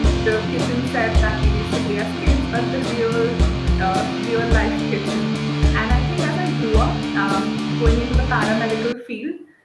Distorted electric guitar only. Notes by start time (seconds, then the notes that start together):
0.03 F2 C3 F3
0.31 F2 C3 F3
0.45 C3 F3
0.58 F2 C3 F3
0.85 F2 C3 F3
1.01 C3 F3
1.29 C3 F3
1.42 F2 C3 F3
1.58 C3 F3
1.71 F2 C3 F3
1.86 C3 F3
2.14 C3 F3
2.27 F2 C3 F3
2.54 F2 C3 F3
2.69 C3 F3
2.82 F2 C3 F3
3.11 F2 C3 F3
3.24 C3 F3
3.52 C3 F3
3.66 F2 C3 F3
3.80 C3 F3
3.94 F2 C3 F3
4.09 C3 F3
4.37 C3 F3
4.50 D3 A3 D4
4.77 D3 A3 D4
4.92 A3 D4
5.05 D3 A3 D4
5.33 D3 A3 D4
5.48 A3 D4
5.77 A3 D4
5.91 D3 A3 D4
6.06 A3 D4
6.18 D3 A3 D4
6.32 A3 D4
6.60 A3 D4
6.74 D3 A3 D4
7.01 D3 A3 D4
7.14 A3 D4
7.28 D3 A3 D4
7.56 D3 A3 D4
7.69 A3 D4
7.98 A3 D4
8.13 D3 A3 D4
8.27 A3 D4
8.40 D3 A3 D4
8.55 A3 D4
8.83 A3 D4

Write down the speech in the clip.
the kitchen set that we used to play as kids but the real uh, real life kitchen. And i think as i grew up um, going into the paramedical field